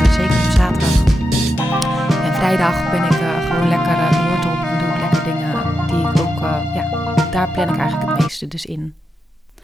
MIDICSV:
0, 0, Header, 1, 7, 480
1, 0, Start_track
1, 0, Tempo, 508475
1, 1490, Time_signature, 4, 2, 24, 8
1, 7824, End_track
2, 0, Start_track
2, 0, Title_t, "String section"
2, 0, Program_c, 0, 48
2, 0, Note_on_c, 0, 82, 83
2, 1497, Note_on_c, 0, 77, 75
2, 1502, Note_off_c, 0, 82, 0
2, 7824, Note_off_c, 0, 77, 0
2, 7824, End_track
3, 0, Start_track
3, 0, Title_t, "Tenor saxophone"
3, 0, Program_c, 1, 66
3, 0, Note_on_c, 1, 63, 97
3, 1010, Note_off_c, 1, 63, 0
3, 1499, Note_on_c, 1, 60, 81
3, 1982, Note_on_c, 1, 63, 95
3, 1996, Note_off_c, 1, 60, 0
3, 2934, Note_on_c, 1, 67, 92
3, 2948, Note_off_c, 1, 63, 0
3, 3409, Note_off_c, 1, 67, 0
3, 3414, Note_on_c, 1, 65, 106
3, 4373, Note_on_c, 1, 63, 82
3, 4388, Note_off_c, 1, 65, 0
3, 5091, Note_off_c, 1, 63, 0
3, 7824, End_track
4, 0, Start_track
4, 0, Title_t, "Clean electric guitar"
4, 0, Program_c, 2, 27
4, 1491, Note_on_c, 2, 60, 74
4, 1530, Note_off_c, 2, 60, 0
4, 1623, Note_on_c, 2, 67, 68
4, 1676, Note_off_c, 2, 67, 0
4, 1730, Note_on_c, 2, 60, 67
4, 1829, Note_off_c, 2, 60, 0
4, 1863, Note_on_c, 2, 60, 91
4, 1916, Note_off_c, 2, 60, 0
4, 1971, Note_on_c, 2, 55, 68
4, 2070, Note_off_c, 2, 55, 0
4, 2211, Note_on_c, 2, 60, 65
4, 2310, Note_off_c, 2, 60, 0
4, 2692, Note_on_c, 2, 60, 69
4, 2790, Note_off_c, 2, 60, 0
4, 2825, Note_on_c, 2, 60, 84
4, 2877, Note_off_c, 2, 60, 0
4, 2932, Note_on_c, 2, 72, 68
4, 2970, Note_off_c, 2, 72, 0
4, 3304, Note_on_c, 2, 65, 90
4, 3357, Note_off_c, 2, 65, 0
4, 3416, Note_on_c, 2, 53, 74
4, 3453, Note_off_c, 2, 53, 0
4, 3546, Note_on_c, 2, 60, 69
4, 3598, Note_off_c, 2, 60, 0
4, 3652, Note_on_c, 2, 53, 67
4, 3750, Note_off_c, 2, 53, 0
4, 3785, Note_on_c, 2, 53, 90
4, 3837, Note_off_c, 2, 53, 0
4, 3890, Note_on_c, 2, 48, 73
4, 3989, Note_off_c, 2, 48, 0
4, 4133, Note_on_c, 2, 53, 65
4, 4231, Note_off_c, 2, 53, 0
4, 4613, Note_on_c, 2, 53, 71
4, 4711, Note_off_c, 2, 53, 0
4, 4742, Note_on_c, 2, 53, 88
4, 4796, Note_off_c, 2, 53, 0
4, 4851, Note_on_c, 2, 65, 74
4, 4890, Note_off_c, 2, 65, 0
4, 5223, Note_on_c, 2, 58, 85
4, 5276, Note_off_c, 2, 58, 0
4, 5334, Note_on_c, 2, 58, 71
4, 5371, Note_off_c, 2, 58, 0
4, 5464, Note_on_c, 2, 65, 71
4, 5517, Note_off_c, 2, 65, 0
4, 5575, Note_on_c, 2, 58, 67
4, 5672, Note_off_c, 2, 58, 0
4, 5706, Note_on_c, 2, 58, 93
4, 5758, Note_off_c, 2, 58, 0
4, 5813, Note_on_c, 2, 53, 76
4, 5911, Note_off_c, 2, 53, 0
4, 6054, Note_on_c, 2, 58, 65
4, 6151, Note_off_c, 2, 58, 0
4, 6536, Note_on_c, 2, 58, 71
4, 6632, Note_off_c, 2, 58, 0
4, 6670, Note_on_c, 2, 58, 85
4, 6720, Note_off_c, 2, 58, 0
4, 6777, Note_on_c, 2, 70, 73
4, 6813, Note_off_c, 2, 70, 0
4, 7146, Note_on_c, 2, 62, 88
4, 7198, Note_off_c, 2, 62, 0
4, 7255, Note_on_c, 2, 63, 75
4, 7292, Note_off_c, 2, 63, 0
4, 7386, Note_on_c, 2, 70, 68
4, 7438, Note_off_c, 2, 70, 0
4, 7490, Note_on_c, 2, 63, 70
4, 7589, Note_off_c, 2, 63, 0
4, 7625, Note_on_c, 2, 63, 95
4, 7677, Note_off_c, 2, 63, 0
4, 7732, Note_on_c, 2, 58, 76
4, 7824, Note_off_c, 2, 58, 0
4, 7824, End_track
5, 0, Start_track
5, 0, Title_t, "Tine electric piano"
5, 0, Program_c, 3, 4
5, 0, Note_on_c, 3, 48, 87
5, 0, Note_on_c, 3, 51, 81
5, 0, Note_on_c, 3, 55, 82
5, 0, Note_on_c, 3, 58, 83
5, 0, Note_on_c, 3, 63, 106
5, 738, Note_off_c, 3, 48, 0
5, 740, Note_off_c, 3, 51, 0
5, 742, Note_off_c, 3, 55, 0
5, 745, Note_off_c, 3, 58, 0
5, 747, Note_off_c, 3, 63, 0
5, 761, Note_on_c, 3, 48, 90
5, 764, Note_on_c, 3, 51, 80
5, 770, Note_on_c, 3, 55, 80
5, 774, Note_on_c, 3, 58, 80
5, 778, Note_on_c, 3, 60, 100
5, 1460, Note_off_c, 3, 48, 0
5, 1461, Note_off_c, 3, 51, 0
5, 1464, Note_off_c, 3, 55, 0
5, 1466, Note_off_c, 3, 58, 0
5, 1468, Note_off_c, 3, 60, 0
5, 1482, Note_on_c, 3, 48, 62
5, 1486, Note_on_c, 3, 51, 57
5, 1489, Note_on_c, 3, 55, 60
5, 1494, Note_on_c, 3, 58, 61
5, 1500, Note_on_c, 3, 63, 72
5, 3380, Note_off_c, 3, 48, 0
5, 3382, Note_off_c, 3, 51, 0
5, 3384, Note_off_c, 3, 55, 0
5, 3386, Note_off_c, 3, 58, 0
5, 3389, Note_off_c, 3, 63, 0
5, 3401, Note_on_c, 3, 48, 67
5, 3405, Note_on_c, 3, 51, 58
5, 3411, Note_on_c, 3, 53, 62
5, 3414, Note_on_c, 3, 58, 63
5, 3418, Note_on_c, 3, 63, 73
5, 5300, Note_off_c, 3, 48, 0
5, 5302, Note_off_c, 3, 51, 0
5, 5304, Note_off_c, 3, 53, 0
5, 5306, Note_off_c, 3, 58, 0
5, 5308, Note_off_c, 3, 63, 0
5, 5317, Note_on_c, 3, 41, 70
5, 5321, Note_on_c, 3, 46, 62
5, 5326, Note_on_c, 3, 50, 63
5, 5329, Note_on_c, 3, 53, 65
5, 5337, Note_on_c, 3, 62, 76
5, 7217, Note_off_c, 3, 41, 0
5, 7220, Note_off_c, 3, 46, 0
5, 7222, Note_off_c, 3, 50, 0
5, 7223, Note_off_c, 3, 53, 0
5, 7228, Note_off_c, 3, 62, 0
5, 7240, Note_on_c, 3, 48, 71
5, 7244, Note_on_c, 3, 51, 64
5, 7251, Note_on_c, 3, 55, 65
5, 7254, Note_on_c, 3, 58, 65
5, 7259, Note_on_c, 3, 63, 75
5, 7824, Note_off_c, 3, 48, 0
5, 7824, Note_off_c, 3, 51, 0
5, 7824, Note_off_c, 3, 55, 0
5, 7824, Note_off_c, 3, 58, 0
5, 7824, Note_off_c, 3, 63, 0
5, 7824, End_track
6, 0, Start_track
6, 0, Title_t, "Fingered electric bass"
6, 0, Program_c, 4, 33
6, 0, Note_on_c, 4, 39, 87
6, 243, Note_off_c, 4, 39, 0
6, 286, Note_on_c, 4, 34, 76
6, 605, Note_off_c, 4, 34, 0
6, 659, Note_on_c, 4, 39, 88
6, 963, Note_off_c, 4, 39, 0
6, 1139, Note_on_c, 4, 39, 90
6, 1444, Note_off_c, 4, 39, 0
6, 7824, End_track
7, 0, Start_track
7, 0, Title_t, "Drums"
7, 44, Note_on_c, 9, 38, 124
7, 44, Note_on_c, 9, 42, 61
7, 54, Note_on_c, 9, 36, 123
7, 138, Note_off_c, 9, 42, 0
7, 139, Note_off_c, 9, 38, 0
7, 148, Note_off_c, 9, 36, 0
7, 280, Note_on_c, 9, 63, 86
7, 293, Note_on_c, 9, 46, 97
7, 374, Note_off_c, 9, 63, 0
7, 387, Note_off_c, 9, 46, 0
7, 419, Note_on_c, 9, 42, 83
7, 513, Note_off_c, 9, 42, 0
7, 528, Note_on_c, 9, 42, 68
7, 533, Note_on_c, 9, 36, 109
7, 622, Note_off_c, 9, 42, 0
7, 628, Note_off_c, 9, 36, 0
7, 655, Note_on_c, 9, 64, 79
7, 749, Note_off_c, 9, 64, 0
7, 758, Note_on_c, 9, 46, 103
7, 852, Note_off_c, 9, 46, 0
7, 902, Note_on_c, 9, 36, 58
7, 902, Note_on_c, 9, 42, 72
7, 996, Note_off_c, 9, 36, 0
7, 997, Note_off_c, 9, 42, 0
7, 1013, Note_on_c, 9, 36, 114
7, 1013, Note_on_c, 9, 42, 65
7, 1018, Note_on_c, 9, 38, 117
7, 1107, Note_off_c, 9, 36, 0
7, 1108, Note_off_c, 9, 42, 0
7, 1113, Note_off_c, 9, 38, 0
7, 1244, Note_on_c, 9, 46, 119
7, 1247, Note_on_c, 9, 63, 86
7, 1338, Note_off_c, 9, 46, 0
7, 1341, Note_off_c, 9, 63, 0
7, 1386, Note_on_c, 9, 42, 79
7, 1480, Note_off_c, 9, 42, 0
7, 1487, Note_on_c, 9, 49, 67
7, 1581, Note_off_c, 9, 49, 0
7, 1978, Note_on_c, 9, 38, 110
7, 2072, Note_off_c, 9, 38, 0
7, 2931, Note_on_c, 9, 38, 111
7, 3026, Note_off_c, 9, 38, 0
7, 3883, Note_on_c, 9, 38, 102
7, 3978, Note_off_c, 9, 38, 0
7, 4840, Note_on_c, 9, 38, 102
7, 4934, Note_off_c, 9, 38, 0
7, 5808, Note_on_c, 9, 38, 107
7, 5902, Note_off_c, 9, 38, 0
7, 6772, Note_on_c, 9, 38, 108
7, 6866, Note_off_c, 9, 38, 0
7, 7736, Note_on_c, 9, 38, 101
7, 7824, Note_off_c, 9, 38, 0
7, 7824, End_track
0, 0, End_of_file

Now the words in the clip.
zeker op zaterdag. En vrijdag ben ik gewoon lekker de hoort op en doe ik lekker dingen die ik ook, ja, daar plan ik eigenlijk het meeste dus in.